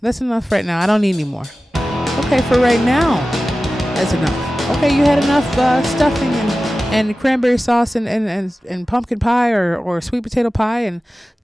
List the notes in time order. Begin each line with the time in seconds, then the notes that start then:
0.50 closed hi-hat
0.81 closed hi-hat
1.12 closed hi-hat
1.44 closed hi-hat
1.74 E1 E2 B2 E3 G#3 B3 E4 B4 B5, kick, crash
1.91 E1 E3 G#3 B3 E4
2.06 E1 E3 G#3 B3 E4, snare, crash
2.22 E1 E2 B2 E3 G#3 B3 E4 G#4 G#5, kick
2.38 E1 E3 G#3 B3 E4 G#4 G#5, kick, crash
2.54 E2 E3 G#3 B3 E4 F#4 F#5, kick
2.69 E1 E3 G#3 B3 E4 E5, snare, crash
2.85 E1 E3 G#3 B3 E4 G#4 G#5
3.01 B1 B2 D#3 F#3 B3 D#4, kick, crash
3.16 B1 B2 D#3 F#3 B3 D#4 F#4 F#5
3.32 B1 B2 D#3 F#3 B3 D#4 E4 E5, snare, crash
3.48 B1 B2 D#3 F#3 B3 D#4 D#5, kick
3.64 B1 B2 D#3 F#3 B3 D#4 D#5, kick, crash
3.79 B1 B2 D#3 F#3 B3 D#4, kick
3.95 B1 B2 D#3 F#3 B3 D#4, snare, crash
4.10 B1 B2 D#3 F#3 B3 D#4
4.25 E1 E2 B2 E3 G#3 B3 E4 B4 B5, kick, crash
4.42 E1 E3 G#3 B3 E4
4.58 E1 E3 G#3 B3 E4, snare, crash
4.73 E1 E2 B2 E3 G#3 B3 E4 G#4 G#5, kick
4.90 E1 E3 G#3 B3 E4 G#4 G#5, kick, crash
5.05 E2 E3 G#3 B3 E4 F#4 F#5, kick
5.22 E1 E3 G#3 B3 E4, snare, crash
5.37 G#1 E3 G#3 B3 E4 E5
5.52 A1 A2 E3 A3 C#4 E4 E5, kick, crash
5.68 A1 A2 E3 A3 C#4 E4
5.84 A1 A2 E3 A3 C#4 E4, snare, crash
6.00 A1 A2 E3 A3 C#4 E4, kick
6.15 A1 A2 E3 A3 C#4 E4, kick, snare
6.31 A1 A2 E3 A3 C#4 E4, snare
6.47 A1 A2 E3 A3 C#4 E4, snare
6.64 A1 A2 E3 A3 C#4 E4, snare
6.78 E1 E2 B2 E3 G#3 B3 E4, kick, crash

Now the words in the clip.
That's enough right now. I don't need any more. Okay, for right now, that's enough. Okay, you had enough uh, stuffing and, and cranberry sauce and, and, and, and pumpkin pie or, or sweet potato pie and